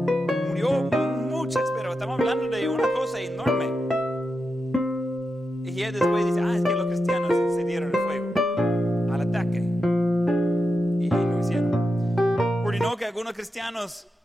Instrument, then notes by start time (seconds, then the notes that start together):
hollow-body jazz guitar
Already playing: C#3 F3 D#4 G#4
0.08 B4
0.28 D#3 C#5
0.71 C#3
0.92 C3 C4 D#4 G4 D#5
1.56 C5
2.19 C4 A#4
2.62 D#4
2.79 A#4
2.83 C5
3.46 C3 C4 E4 A#4 D5
3.90 E5
4.74 C4
6.01 F3 F4 G#4 C5
6.65 D5
7.09 C5
7.29 F4 A#4
7.93 G3 C5
8.35 G#3 D5
8.57 A#2 F3 D4 G#4
9.83 F3
10.27 D4 G#4
11.11 A#2 F3 D4 F4 G4
11.54 D4
11.73 A#2
12.18 G4
12.38 A#2 A#4
12.81 A#4